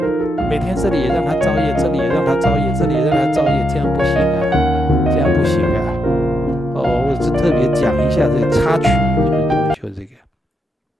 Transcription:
0.02 F3 D#4 A4 A#4
0.20 A4
0.38 A#1 F5
0.76 F3 C#4 A#4
0.91 C#5
1.09 F3 C#4 A#4 F5
1.31 D#5
1.41 C#2 C#5
1.57 F5
1.75 F3 C#4 A#4 D#5
1.99 C#5
2.10 F3 C#4 A#4 C5
2.27 A#4
2.44 C2 F5
2.80 D#3 D#4 A4
2.94 D#5
3.11 D#3 D#4 A4 F5
3.36 D#5
3.46 C#2 F5
3.83 F3 C#4 A#4
3.99 C#5
4.16 F3 C#4 A#4 D#5
4.41 C#5
4.52 D#2 D#3 C#4 A#4 F#5
4.89 D#2 D#3 C4 F#4
5.06 D#5
5.25 F2 D#3 A3 F4 C#5
5.45 C5
5.63 A#1 C5
6.04 C#3 A#3 F4 A#4
6.47 C#3 A#3 F4
6.84 A#1 F5
7.20 D3 A#3 F4
7.34 D5
7.51 D3 A#3 F4 D#5
7.73 D5
7.83 D2 C5
7.98 D#5
8.17 D3 A#3 F4 D5
8.42 C5
8.52 D3 A#3 F4 A#4
8.68 A4
8.84 C2 F5
9.17 D#3 A#3 G4
9.33 D#5
9.50 D#3 A#3 G4 G5
9.70 F5

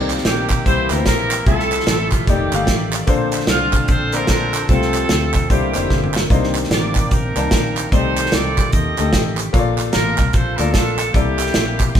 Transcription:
Already playing: C2 C3 D#3 A#3 C4 D#4 A#4 D5
0.10 clap, closed hi-hat
0.18 snare
0.25 A#1 A#3 D#4 G4, snare, closed hi-hat
0.50 kick, clap, closed hi-hat
0.65 C2 C3 E3 A#3 C4 E4 G4 C5, kick, closed hi-hat
0.90 D2 A#3 E4 G4 A#4 B4, clap, closed hi-hat
0.97 C5
1.06 A#1 E4 G4 A#4, kick, snare, closed hi-hat
1.31 clap, closed hi-hat
1.46 C2 C3 F3 A3 E4 F4 G4 A4 E5, kick, closed hi-hat
1.60 snare
1.72 clap, closed hi-hat
1.80 snare
1.87 A1, snare, closed hi-hat
2.12 F4, kick, clap, closed hi-hat
2.26 F1 D#3 A3 C4 D#4 G4 D5, kick, closed hi-hat
2.30 D5
2.52 G1 A3 D#4 G4 F5, clap, closed hi-hat
2.67 A1, kick, snare, closed hi-hat
2.93 clap, closed hi-hat
3.07 A#1 A#2 D3 A#3 C4 D4 A4 C5, kick, closed hi-hat
3.32 clap, closed hi-hat
3.40 snare
3.47 C2 A3 D4 F4, snare, closed hi-hat
3.73 kick, clap, closed hi-hat
3.88 A#1 F4 A4 C5, kick, closed hi-hat
4.12 A#3 D4 A4 A#4 C5, clap, closed hi-hat
4.27 A#1 D4 F4 A#4, kick, snare, closed hi-hat
4.54 clap, closed hi-hat
4.69 C2 C3 F3 A3 C4 F4 A4 C5, kick, closed hi-hat
4.82 snare
4.94 clap, closed hi-hat
5.09 D2, snare, closed hi-hat
5.34 A4, kick, clap, closed hi-hat
5.50 C2 C3 D3 A#3 D4 E4 G4 C5, kick, closed hi-hat
5.73 F1 A#3 D4 D#4 C5, clap, closed hi-hat
5.79 E4
5.90 G1, kick, snare
6.04 mid tom
6.14 snare, clap
6.29 C2 C3 D#3 A#3 D4 D#4 C5, kick, closed hi-hat
6.44 snare
6.55 clap, closed hi-hat
6.64 snare
6.70 A1 G4 A#4 D5, snare, closed hi-hat
6.95 kick, clap, closed hi-hat
7.11 A#1 D4 D#4 A#4, kick, closed hi-hat
7.36 C2 D#3 A#3 D5 A5, clap, closed hi-hat
7.51 A#1, kick, snare, closed hi-hat
7.77 clap, closed hi-hat
7.92 C2 C3 A3 D#4 G4 A4 C5 D5, kick, closed hi-hat
8.17 clap, closed hi-hat
8.26 snare
8.32 C2 F4 A4 D5, snare, closed hi-hat
8.58 kick, clap, closed hi-hat
8.72 D#2 G4 A4 D#5, kick, closed hi-hat
8.97 D2 A3 D#4 G4 A4, clap, closed hi-hat
9.13 A1, kick, snare, closed hi-hat
9.37 clap, closed hi-hat
9.53 A#1 A#2 A#3 F4 A4 C#5, kick, closed hi-hat
9.59 D5
9.78 clap, closed hi-hat
9.93 A1 D4 F4 A#4, snare, closed hi-hat
10.18 C2, kick, clap, closed hi-hat
10.33 A#1 F4 A4 C5, kick, closed hi-hat
10.57 D2 A#3 F4 A4 A#4 D5, clap, closed hi-hat
10.72 A#1 D4 F4 A4, kick, snare, closed hi-hat
10.99 clap, closed hi-hat
11.12 C2 C3 A#3 E4 G4 A4 D5, kick, closed hi-hat
11.39 clap, closed hi-hat
11.47 snare
11.54 A#1, snare, closed hi-hat
11.80 kick, clap, closed hi-hat
11.95 D2, kick, snare

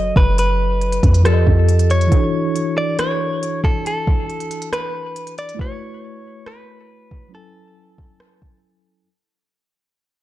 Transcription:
Already playing: F#1 F#3 F#4 A4 C#5 D#5
0.16 F#1 B4, kick
0.38 B4, closed hi-hat
0.81 closed hi-hat
0.92 closed hi-hat
1.03 F2, kick, closed hi-hat
1.14 closed hi-hat
1.23 F3 F4 G4 A4, cross-stick, closed hi-hat
1.27 D5
1.34 D#5
1.47 F2, kick
1.69 closed hi-hat
1.79 closed hi-hat
1.90 C#5, closed hi-hat
2.01 closed hi-hat
2.07 E3 E4
2.12 F#4 A4, kick, closed hi-hat
2.16 D4
2.56 closed hi-hat
2.78 D5
2.99 C#5, cross-stick, closed hi-hat
3.43 closed hi-hat
3.64 A4, kick
3.86 A4, closed hi-hat
4.07 kick
4.30 closed hi-hat
4.40 closed hi-hat
4.51 closed hi-hat
4.62 closed hi-hat
4.73 B4, cross-stick, closed hi-hat
5.16 closed hi-hat
5.27 closed hi-hat
5.38 D5, closed hi-hat
5.49 closed hi-hat
5.55 A3 E4
5.59 F#4 B4 C#5, kick
5.63 C#5
6.46 B4, cross-stick
7.11 kick
7.28 F#3 C#4
7.33 E4 A4 G#5
7.37 A4
7.98 kick
8.20 cross-stick
8.42 kick

